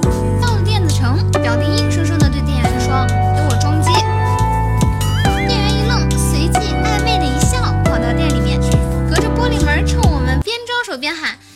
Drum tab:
HH |xxxxxx|xxxxxx|xxxxxx|xxxxxx|
SD |---r--|---r--|---r--|---r--|
BD |o----o|o----o|o----o|o-o--o|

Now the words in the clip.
到了电子城，表弟硬生生地对店员说。给我装机！店员一愣，随即暧昧的一笑，跑到店里面，隔着玻璃门冲我们边招手边喊